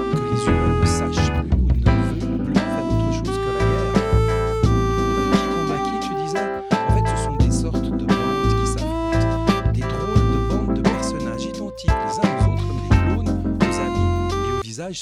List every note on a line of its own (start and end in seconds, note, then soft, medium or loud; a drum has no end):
0.00 0.44 A1 medium
0.00 0.48 A3 medium
0.00 0.46 B3 medium
0.00 0.49 C4 medium
0.00 0.47 E4 medium
0.00 0.15 G4 medium
0.13 1.52 G#4 medium
0.13 high tom medium
0.32 mid tom medium
0.47 0.80 E1 medium
0.47 0.69 E3 medium
0.47 1.59 G#3 medium
0.47 1.59 B3 medium
0.47 0.70 B3 medium
0.47 1.59 D4 medium
0.47 0.70 D4 medium
0.47 1.60 E4 medium
0.47 0.70 G#4 medium
0.67 mid tom medium
0.81 1.13 E2 medium
0.81 1.05 D4 soft
0.81 1.04 G#4 soft
0.81 mid tom medium
0.85 1.06 B3 soft
1.16 1.48 D2 medium
1.16 1.39 E3 medium
1.16 1.39 B3 medium
1.16 1.40 D4 medium
1.16 1.40 G#4 medium
1.16 mid tom medium
1.35 floor tom medium
1.51 1.83 B1 medium
1.51 floor tom medium
1.70 floor tom medium
1.86 2.86 A1 medium
1.86 2.08 A2 medium
1.86 2.11 G3 medium
1.86 2.09 G3 medium
1.86 2.11 B3 medium
1.86 2.11 C4 medium
1.86 2.09 C4 loud
1.86 2.12 E4 medium
1.86 2.09 E4 medium
1.86 kick loud
1.86 crash medium
2.04 closed hi-hat soft
2.20 2.34 G3 medium
2.20 2.34 B3 medium
2.20 2.35 C4 medium
2.20 2.35 E4 medium
2.20 closed hi-hat medium
2.39 3.36 G3 medium
2.39 3.36 B3 medium
2.39 3.36 C4 medium
2.39 3.37 D4 medium
2.55 2.78 A2 medium
2.55 2.78 G3 medium
2.55 2.78 C4 medium
2.55 3.22 E4 medium
2.55 2.79 E4 medium
2.55 snare loud
2.55 closed hi-hat medium
2.89 3.55 A1 medium
2.89 closed hi-hat medium
3.25 3.92 G4 medium
3.25 closed hi-hat medium
3.59 4.08 A1 medium
3.59 3.82 C4 soft
3.59 3.81 E4 soft
3.59 closed hi-hat medium
3.63 3.83 G3 soft
3.78 closed hi-hat soft
3.94 4.16 A2 medium
3.94 4.16 G3 medium
3.94 4.17 C4 medium
3.94 4.17 E4 medium
3.94 4.67 A4 loud
3.94 snare loud
3.94 closed hi-hat medium
4.12 4.60 A1 medium
4.12 kick medium
4.28 4.52 G3 soft
4.28 4.51 C4 soft
4.28 4.50 E4 soft
4.28 closed hi-hat medium
4.47 closed hi-hat soft
4.63 6.85 A1 loud
4.63 4.89 G3 medium
4.63 4.89 B3 medium
4.63 4.89 C4 medium
4.63 4.89 E4 medium
4.63 6.72 G4 loud
4.63 kick loud
4.63 closed hi-hat medium
4.97 5.11 G3 medium
4.97 5.11 B3 medium
4.97 5.11 C4 medium
4.97 5.11 E4 medium
4.97 closed hi-hat medium
5.16 6.13 G3 medium
5.16 6.13 B3 medium
5.16 6.13 C4 medium
5.16 6.13 D4 medium
5.32 5.54 A2 medium
5.32 5.54 G3 medium
5.32 5.54 C4 medium
5.32 5.55 E4 medium
5.32 snare loud
5.32 closed hi-hat medium
5.51 closed hi-hat soft
5.67 6.69 G4 medium
5.67 closed hi-hat medium
6.02 closed hi-hat medium
6.35 6.59 G3 soft
6.35 6.58 C4 medium
6.35 6.57 E4 medium
6.35 closed hi-hat medium
6.71 6.92 A2 medium
6.71 6.93 G3 medium
6.71 6.93 C4 loud
6.71 6.93 E4 medium
6.71 7.39 A4 medium
6.71 snare loud
6.71 closed hi-hat medium
6.89 7.36 A1 medium
6.89 kick medium
6.89 closed hi-hat soft
7.05 7.28 G3 soft
7.05 7.28 C4 soft
7.05 7.27 E4 medium
7.05 closed hi-hat medium
7.39 8.39 A1 medium
7.39 7.65 G3 medium
7.39 7.65 B3 medium
7.39 7.65 C4 medium
7.39 7.66 E4 medium
7.39 kick loud
7.39 closed hi-hat medium
7.59 closed hi-hat soft
7.74 7.87 G3 medium
7.74 7.87 B3 medium
7.74 7.87 C4 medium
7.74 7.87 E4 medium
7.74 closed hi-hat medium
7.91 8.88 G3 medium
7.91 8.88 B3 medium
7.91 8.89 C4 medium
7.91 8.89 E4 medium
8.09 8.30 A2 medium
8.09 8.31 G3 medium
8.09 8.31 C4 medium
8.09 8.31 E4 medium
8.09 8.75 G4 loud
8.09 snare loud
8.09 closed hi-hat medium
8.43 9.08 A1 medium
8.43 closed hi-hat medium
8.78 9.45 E4 medium
8.78 closed hi-hat medium
9.12 9.62 A1 medium
9.12 9.35 G3 soft
9.12 9.35 C4 medium
9.12 9.34 E4 medium
9.12 closed hi-hat medium
9.31 closed hi-hat soft
9.47 9.69 A2 medium
9.47 9.69 G3 medium
9.47 9.69 C4 medium
9.47 9.70 E4 medium
9.47 9.59 G4 medium
9.47 snare loud
9.47 closed hi-hat medium
9.65 10.12 A1 medium
9.65 kick medium
9.81 10.04 G3 soft
9.81 10.03 C4 soft
9.81 10.03 E4 soft
9.81 10.82 G4 medium
9.81 closed hi-hat medium
10.00 closed hi-hat soft
10.16 12.37 A1 loud
10.16 10.41 G3 medium
10.16 10.42 B3 medium
10.16 10.42 C4 medium
10.16 10.42 E4 medium
10.16 kick loud
10.16 closed hi-hat medium
10.50 10.63 G3 medium
10.50 10.63 B3 medium
10.50 10.64 C4 medium
10.50 10.64 E4 medium
10.50 closed hi-hat medium
10.68 11.64 G3 medium
10.68 11.65 A3 medium
10.68 11.65 C4 medium
10.68 11.65 E4 medium
10.85 11.06 A2 medium
10.85 11.07 G3 medium
10.85 11.07 C4 medium
10.85 11.07 E4 medium
10.85 11.86 C5 medium
10.85 snare loud
10.85 closed hi-hat medium
11.03 closed hi-hat soft
11.20 closed hi-hat medium
11.54 closed hi-hat medium
11.88 12.11 G3 soft
11.88 12.11 C4 soft
11.88 12.10 E4 medium
11.88 12.23 A4 medium
11.88 kick medium
11.88 closed hi-hat medium
12.08 snare soft
12.22 12.44 A2 medium
12.22 12.45 G3 medium
12.22 12.45 C4 medium
12.22 12.45 E4 medium
12.22 12.41 G4 medium
12.22 snare loud
12.22 closed hi-hat medium
12.40 12.88 G1 medium
12.40 12.58 E4 medium
12.40 kick medium
12.40 closed hi-hat soft
12.57 13.42 F4 medium
12.57 open hi-hat medium
12.77 snare soft
12.90 13.91 F1 medium
12.90 13.13 F3 medium
12.90 13.16 G3 medium
12.90 13.16 A3 medium
12.90 13.16 C4 medium
12.90 13.14 C4 medium
12.90 13.17 D#4 medium
12.90 13.14 D#4 medium
12.90 13.14 A4 loud
12.90 kick loud
12.90 closed hi-hat medium
13.10 closed hi-hat soft
13.26 13.39 G3 medium
13.26 13.39 A3 medium
13.26 13.39 C4 medium
13.26 13.40 D#4 medium
13.26 closed hi-hat medium
13.44 14.41 G3 medium
13.44 14.41 A3 medium
13.44 14.41 C4 medium
13.44 14.41 D#4 medium
13.61 13.82 F3 medium
13.61 13.83 C4 medium
13.61 13.83 D#4 medium
13.61 14.27 F4 medium
13.61 13.83 A4 medium
13.61 snare loud
13.61 closed hi-hat medium
13.95 14.60 F1 medium
13.95 closed hi-hat medium
14.30 14.62 G4 medium
14.30 closed hi-hat medium